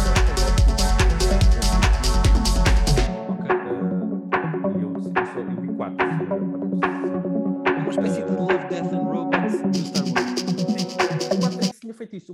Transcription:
Already playing: synth texture F#3 A3
0.06 analog synth bass F#1, synth arpeggio sound F#3, closed hi-hat, shekere
0.16 synth arpeggio sound F#4, kick, clap, closed hi-hat, ride, shekere
0.27 analog synth bass F#1, closed hi-hat, shekere
0.37 analog synth bass F#1, synth arpeggio sound F#4, open hi-hat, ride, shekere
0.47 analog synth bass F#1, synth arpeggio sound F#3, closed hi-hat, shekere
0.58 synth arpeggio sound F#3, kick, closed hi-hat, ride, shekere
0.68 analog synth bass F#1, synth arpeggio sound A3, closed hi-hat, shekere
0.78 analog synth bass F#1, synth arpeggio sound G3, open hi-hat, ride, shekere
0.89 analog synth bass F#1, closed hi-hat, shekere
0.99 synth arpeggio sound F#4, kick, clap, closed hi-hat, ride, shekere
1.10 analog synth bass F#1, synth arpeggio sound E3, closed hi-hat, shekere
1.20 analog synth bass F#1, synth arpeggio sound F#4, open hi-hat, ride, shekere
1.31 analog synth bass F#1, synth arpeggio sound G3, closed hi-hat, shekere
1.41 synth arpeggio sound F#3, kick, closed hi-hat, ride, shekere
1.51 analog synth bass F#1, closed hi-hat, shekere
1.62 analog synth bass F#1, synth arpeggio sound G3, open hi-hat, ride, shekere
1.72 analog synth bass F#1, synth arpeggio sound F#3, closed hi-hat, shekere
1.83 synth arpeggio sound F#4, kick, clap, closed hi-hat, ride, shekere
1.93 analog synth bass F#1, closed hi-hat, shekere
2.04 analog synth bass F#1, synth arpeggio sound F#4, open hi-hat, ride, shekere
2.14 analog synth bass F#1, synth arpeggio sound F#3, closed hi-hat, shekere
2.24 synth arpeggio sound F#3, kick, snare, closed hi-hat, ride, shekere
2.35 analog synth bass F#1, synth arpeggio sound A3, closed hi-hat, high tom, shekere
2.45 analog synth bass F#1, synth arpeggio sound F#3, open hi-hat, ride, shekere
2.56 analog synth bass F#1, closed hi-hat, mid tom, shekere
2.66 synth arpeggio sound F#3, kick, snare, clap, open hi-hat, ride, shekere
2.76 analog synth bass E1, synth arpeggio sound F#3, closed hi-hat, shekere
2.87 analog synth bass F#1, synth arpeggio sound E3, mid tom, open hi-hat, ride, shekere
2.97 analog synth bass F#1, synth arpeggio sound F#4, snare, closed hi-hat, shekere
3.08 synth texture F#3 C#4, synth arpeggio sound F#3
3.29 synth arpeggio sound G3
3.39 synth arpeggio sound F#3
3.50 synth arpeggio sound F#4, clap
3.70 synth arpeggio sound F#4
3.81 synth arpeggio sound F#3
3.91 synth arpeggio sound F#3
4.02 synth arpeggio sound A3
4.12 synth arpeggio sound G3
4.33 synth arpeggio sound F#4, clap
4.43 synth arpeggio sound E3
4.54 synth arpeggio sound F#4
4.64 synth arpeggio sound G3
4.74 synth arpeggio sound F#3
4.95 synth arpeggio sound G3
5.06 synth arpeggio sound F#3
5.16 synth arpeggio sound F#4, clap
5.37 synth arpeggio sound F#4
5.47 synth arpeggio sound F#3
5.58 synth arpeggio sound F#3
5.68 synth arpeggio sound A3
5.79 synth arpeggio sound G3
5.99 synth arpeggio sound F#4, clap
6.10 synth arpeggio sound E3
6.20 synth arpeggio sound F#4
6.31 synth arpeggio sound G3
6.41 synth arpeggio sound F#3
6.62 synth arpeggio sound G3
6.72 synth arpeggio sound F#3
6.83 synth arpeggio sound F#4, clap
7.04 synth arpeggio sound F#4
7.14 synth arpeggio sound F#3
7.25 synth arpeggio sound F#3
7.35 synth arpeggio sound A3
7.45 synth arpeggio sound G3
7.66 synth arpeggio sound F#4, clap
7.77 synth arpeggio sound E3
7.87 synth arpeggio sound F#4
7.97 synth arpeggio sound G3
8.08 synth arpeggio sound F#3
8.29 synth arpeggio sound G3
8.39 synth arpeggio sound F#3
8.50 synth arpeggio sound F#4, clap
8.70 synth arpeggio sound F#4
8.81 synth arpeggio sound F#3
8.91 synth arpeggio sound F#3
9.02 synth arpeggio sound A3
9.12 synth arpeggio sound A3
9.33 synth arpeggio sound F#3, clap
9.43 synth arpeggio sound A3
9.54 synth arpeggio sound F#4
9.64 synth arpeggio sound G3
9.74 synth arpeggio sound F#3, synth texture B3, shekere
9.84 shekere
9.95 synth arpeggio sound G3, shekere
10.06 synth arpeggio sound F#3, shekere
10.16 synth arpeggio sound F#4, clap, shekere
10.27 shekere
10.37 synth arpeggio sound F#4, shekere
10.47 synth arpeggio sound F#3, shekere
10.58 synth arpeggio sound F#3, shekere
10.68 synth arpeggio sound A3, shekere
10.78 synth arpeggio sound G3, shekere
10.89 shekere
11.00 synth arpeggio sound F#4, clap, shekere
11.10 synth arpeggio sound E3
11.20 synth arpeggio sound F#4, shekere
11.31 synth arpeggio sound G3, shekere
11.41 synth arpeggio sound F#3, shekere
11.51 shekere
11.62 synth arpeggio sound G3, shekere

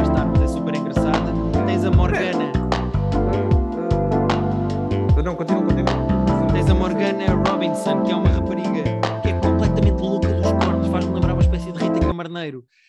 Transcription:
Already playing: slap bass D2, synth keys F3 A3 C4 E4, ambient pad F3 D5 E5 C6
0.17 slap bass A1, closed hi-hat
0.35 kick, closed hi-hat
0.56 closed hi-hat
0.75 closed hi-hat
0.95 slap bass A1, synth keys F3 A3 C4 E4, closed hi-hat
1.14 clap, closed hi-hat
1.35 closed hi-hat
1.53 slap bass G2, synth keys A3 B3 D4 F4, closed hi-hat
1.75 closed hi-hat
1.93 slap bass G1, ambient pad G4 B4 F5 A5, kick, closed hi-hat
2.14 closed hi-hat
2.33 synth keys A3 B3 D4 F4, closed hi-hat
2.54 slap bass B1, closed hi-hat
2.72 clap, closed hi-hat
2.93 slap bass G1, closed hi-hat
3.11 slap bass G1, synth keys A3 B3 D4 F4, closed hi-hat
3.33 slap bass G2, closed hi-hat
3.51 kick, closed hi-hat
3.72 closed hi-hat
3.91 slap bass G1, closed hi-hat
4.11 synth keys A3 B3 D4 F4, closed hi-hat
4.30 clap, closed hi-hat
4.51 closed hi-hat
4.70 closed hi-hat
4.91 slap bass G2, closed hi-hat
5.09 ambient pad D4 C5 E5, kick, closed hi-hat
5.30 closed hi-hat
5.48 synth keys G3 A3 D4 E4, closed hi-hat
5.70 slap bass C2, closed hi-hat
5.88 clap, closed hi-hat
6.09 slap bass C2, closed hi-hat
6.26 slap bass C2, synth keys G3 A3 D4 E4, closed hi-hat
6.49 slap bass G1, closed hi-hat
6.67 kick, closed hi-hat
6.88 closed hi-hat
7.06 closed hi-hat
7.27 slap bass G1, synth keys G3 A3 D4 E4, closed hi-hat
7.46 clap, closed hi-hat
7.67 closed hi-hat
7.85 synth keys G3 A3 C4 E4, closed hi-hat
8.07 closed hi-hat
8.25 slap bass F2, ambient pad F3, kick, closed hi-hat
8.46 closed hi-hat
8.64 synth keys G3 A3 C4 E4, closed hi-hat
8.85 slap bass A2, closed hi-hat
9.04 clap, closed hi-hat
9.25 slap bass F2, closed hi-hat
9.42 slap bass F2, synth keys G3 A3 C4 E4, closed hi-hat
9.64 slap bass F1, closed hi-hat
9.83 kick, closed hi-hat
10.04 closed hi-hat
10.22 slap bass F2, closed hi-hat
10.42 synth keys G3 A3 C4 E4, closed hi-hat
10.62 clap, closed hi-hat
10.83 closed hi-hat
11.01 closed hi-hat
11.22 slap bass F1, closed hi-hat
11.41 ambient pad D5 C6, kick, closed hi-hat
11.62 closed hi-hat
11.80 synth keys F3 A3 C4 E4, closed hi-hat
12.01 slap bass D2, closed hi-hat

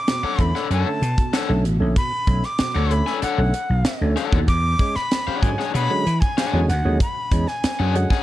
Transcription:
Already playing: flute D6
0.07 tonewheel organ B2, snare, closed hi-hat
0.23 overdriven electric guitar D4 A4 C#5 F#5, muted slap bass stroke
0.39 slap bass E2, tonewheel organ D3 A3 C#4, flute B5, kick, closed hi-hat
0.55 tonewheel organ A3 C#4, overdriven electric guitar D4 A4 C#5 F#5, snare
0.70 slap bass F#2, overdriven electric guitar D4 A4 C#5 F#5, flute A5, closed hi-hat
0.86 tonewheel organ D3 A3 C#4
1.02 slap bass B2, closed hi-hat
1.18 tonewheel organ B2, kick, closed hi-hat
1.33 overdriven electric guitar D4 A4 C#5 F#5, snare, closed hi-hat
1.49 slap bass B1, tonewheel organ D3 A3 C#4
1.64 slap bass A1, tonewheel organ B2, closed hi-hat
1.80 slap bass A#1, tonewheel organ D3 A3 C#4
1.96 tonewheel organ B2, flute B5, kick, closed hi-hat
2.27 slap bass B1, tonewheel organ A3 C#4, kick, closed hi-hat
2.43 flute D6, snare
2.58 tonewheel organ B2, muted slap bass stroke, snare, closed hi-hat
2.75 slap bass D2, overdriven electric guitar D4 A4 C#5 F#5
2.91 tonewheel organ D3 A3 C#4, flute B5, closed hi-hat
3.06 tonewheel organ A3 C#4, overdriven electric guitar D4 A4 C#5 G#5, snare
3.22 overdriven electric guitar D4 A4 C#5 F#5, flute F#5, muted slap bass stroke, closed hi-hat
3.38 slap bass B1, tonewheel organ D3 A3 C#4
3.54 closed hi-hat
3.70 slap bass B1, tonewheel organ B2
3.85 snare, closed hi-hat
4.01 slap bass D2, tonewheel organ D3 A3 C#4
4.16 overdriven electric guitar D4 A4 C#5 F#5, snare, closed hi-hat
4.33 slap bass D#2, tonewheel organ B2, kick
4.48 slap bass E2, flute D6, kick, closed hi-hat
4.79 tonewheel organ G#3 C#4, kick, closed hi-hat
4.95 flute B5, muted slap bass stroke, snare
5.11 snare, closed hi-hat
5.27 overdriven electric guitar D4 G#4 C#5 F#5, muted slap bass stroke
5.42 slap bass G#2, tonewheel organ D3 F#3 G#3 C#4, flute G#5, kick, closed hi-hat
5.58 tonewheel organ G#3 C#4, overdriven electric guitar D4 G#4 C#5 F#5, snare
5.74 slap bass B2, overdriven electric guitar D4 G#4 C#5 F#5, flute B5, closed hi-hat
5.90 tonewheel organ D3 F#3 G#3 C#4
6.07 slap bass E3, closed hi-hat
6.21 flute G#5, kick, closed hi-hat
6.37 overdriven electric guitar D4 G#4 C#5 F#5, snare, closed hi-hat
6.53 slap bass E2, tonewheel organ D3 F#3 G#3 C#4
6.69 slap bass D2, flute F#5, snare, closed hi-hat
6.85 slap bass D#2, tonewheel organ D3 F#3 G#3 C#4
7.00 flute B5, kick, closed hi-hat
7.32 slap bass E2, tonewheel organ G#3 C#4, kick, closed hi-hat
7.48 flute G#5, snare
7.64 muted slap bass stroke, snare, closed hi-hat
7.79 slap bass F#2, overdriven electric guitar D4 G#4 C#5 F#5
7.95 tonewheel organ D3 F#3 G#3 C#4, flute F#5, closed hi-hat
8.10 tonewheel organ G#3 C#4, overdriven electric guitar D4 G#4 C#5 G#5, kick, snare

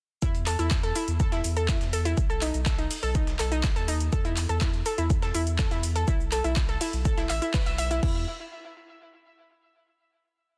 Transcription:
0.22 sub bass E2, synth pluck E4, kick, closed hi-hat, cabasa, shaker
0.35 closed hi-hat, cabasa
0.46 synth pluck A4, clap, open hi-hat, cabasa, shaker
0.59 sub bass E2, synth pluck E4, closed hi-hat, cabasa
0.71 kick, snare, clap, closed hi-hat, cabasa, shaker
0.83 synth pluck A4, closed hi-hat
0.95 synth pluck E4, open hi-hat, cabasa, shaker
1.08 sub bass E2, closed hi-hat, cabasa
1.20 synth pluck A4, kick, closed hi-hat, cabasa, shaker
1.32 synth pluck E4, snare, closed hi-hat, cabasa
1.44 sub bass E2, open hi-hat, cabasa, shaker
1.57 synth pluck A4, closed hi-hat, cabasa
1.68 synth pluck E4, kick, snare, clap, closed hi-hat, cabasa, shaker
1.81 sub bass E2, snare, closed hi-hat, cabasa
1.93 synth pluck A4, open hi-hat, cabasa, shaker
2.05 synth pluck E4, closed hi-hat, cabasa
2.17 sub bass B1, kick, closed hi-hat, cabasa, shaker
2.30 synth pluck A4, cabasa
2.42 synth pluck D#4, clap, open hi-hat, cabasa, shaker
2.54 sub bass B1, closed hi-hat, cabasa
2.66 synth pluck A4, kick, snare, clap, closed hi-hat, cabasa, shaker
2.78 synth pluck D#4, closed hi-hat
2.91 open hi-hat, cabasa
3.03 sub bass B1, synth pluck A4, closed hi-hat, cabasa
3.15 synth pluck D#4, kick, closed hi-hat, cabasa, shaker
3.27 snare, closed hi-hat, cabasa
3.39 sub bass B1, synth pluck A4, clap, open hi-hat, cabasa, shaker
3.52 synth pluck D#4, closed hi-hat, cabasa
3.63 kick, snare, clap, closed hi-hat, cabasa, shaker
3.76 sub bass D#2, synth pluck A4, closed hi-hat, cabasa
3.88 synth pluck D#4, open hi-hat, cabasa, shaker
4.00 closed hi-hat, cabasa
4.13 sub bass E2, synth pluck A4, kick, closed hi-hat, cabasa, shaker
4.25 synth pluck E4, closed hi-hat, cabasa
4.37 clap, open hi-hat, cabasa, shaker
4.49 sub bass E2, synth pluck A4, closed hi-hat, cabasa
4.61 synth pluck E4, kick, snare, clap, closed hi-hat, cabasa, shaker
4.74 closed hi-hat
4.86 synth pluck A4, open hi-hat, cabasa, shaker
4.98 sub bass E2, synth pluck E4, closed hi-hat, cabasa
5.10 kick, closed hi-hat, cabasa, shaker
5.22 synth pluck A4, snare, closed hi-hat, cabasa
5.34 sub bass E2, synth pluck E4, open hi-hat, cabasa, shaker
5.47 closed hi-hat, cabasa
5.59 synth pluck A4, kick, snare, clap, closed hi-hat, cabasa, shaker
5.71 sub bass E2, synth pluck E4, snare, closed hi-hat, cabasa
5.83 open hi-hat, cabasa, shaker
5.96 synth pluck A4, closed hi-hat, cabasa
6.08 sub bass B1, synth pluck E4, kick, closed hi-hat, cabasa, shaker
6.20 cabasa
6.32 synth pluck A4, clap, open hi-hat, cabasa, shaker
6.44 sub bass B1, synth pluck E4, closed hi-hat, cabasa
6.56 kick, snare, clap, closed hi-hat, cabasa, shaker
6.69 synth pluck A4, closed hi-hat
6.81 synth pluck E4, open hi-hat, cabasa
6.93 sub bass B1, closed hi-hat, cabasa
7.05 synth pluck A4, kick, closed hi-hat, cabasa, shaker
7.17 synth pluck E4, snare, closed hi-hat, cabasa
7.29 sub bass A1, synth pluck E5, clap, open hi-hat, cabasa, shaker
7.42 synth pluck E4, closed hi-hat, cabasa
7.54 synth pluck B4, kick, snare, clap, closed hi-hat, cabasa, shaker
7.66 sub bass B1, synth pluck E5, closed hi-hat, cabasa
7.78 synth pluck E5, open hi-hat, cabasa, shaker
7.91 synth pluck E4, closed hi-hat, cabasa
8.03 sub bass E2, synth pluck E4, kick, crash

